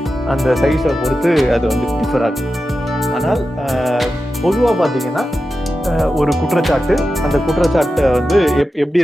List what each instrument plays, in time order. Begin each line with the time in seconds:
Already playing: guzheng D4 A4 F#5, analog synth pad F#4 D5
0.05 analog synth bass B1, analog synth pad B2, duduk E4, guzheng B4, kick, shaker
0.29 analog synth pad B3
0.38 guzheng D4, shaker
0.56 analog synth bass B1, guzheng D5, shaker
0.66 analog synth pad A4
0.71 guzheng D4, kick, shaker
0.89 guzheng A4
1.05 analog synth bass F#1, duduk D4, shaker
1.22 shaker
1.38 analog synth bass B1, duduk B3, kick, clap, shaker
1.70 guzheng D4, shaker
1.88 analog synth bass A1, shaker
2.03 duduk D4, guzheng B4, kick, shaker
2.36 analog synth bass B1, guzheng D4, duduk D4, shaker
2.54 guzheng D5, shaker
2.69 analog synth bass B1, guzheng D4, kick, shaker
2.87 guzheng A4
3.02 shaker
3.20 analog synth bass B1, shaker
3.35 kick, shaker
3.68 analog synth bass F#1, guzheng D4, shaker
3.86 shaker
4.01 analog synth bass B1, guzheng B4, kick, clap, shaker
4.34 guzheng D4, shaker
4.52 analog synth bass B1, guzheng A4, shaker
4.67 guzheng D4, shaker
4.85 guzheng B4
5.00 shaker
5.18 guzheng D4, shaker
5.32 analog synth bass E1, felt piano D3 G3 B3 E4, analog synth pad E3, duduk B3, guzheng D4, kick, shaker
5.47 analog synth pad D4, guzheng G4
5.51 shaker
5.64 felt piano D3 G3 B3, closed hi-hat
5.68 felt piano E4
5.78 analog synth pad E5
5.84 analog synth bass E1, shaker
5.99 kick, shaker
6.15 analog synth pad G4, shaker
6.32 analog synth bass E2, guzheng D4, closed hi-hat
6.50 shaker
6.65 analog synth bass E1, duduk D4, guzheng B4, kick, clap, shaker
6.83 shaker
6.96 felt piano D3 G3 B3 E4, guzheng D4, closed hi-hat
7.16 analog synth bass E1, duduk E4, guzheng D5, shaker
7.31 guzheng D4, kick, shaker
7.48 guzheng G4, shaker
7.64 analog synth bass B1, closed hi-hat
7.82 duduk F#4, shaker
7.96 analog synth bass D2, felt piano D3 F#3 A3 B4, analog synth pad D3, kick, shaker
8.15 shaker
8.29 felt piano D3 F#3 A3 A4, guzheng D4, closed hi-hat
8.48 analog synth bass D2, shaker
8.52 analog synth pad A4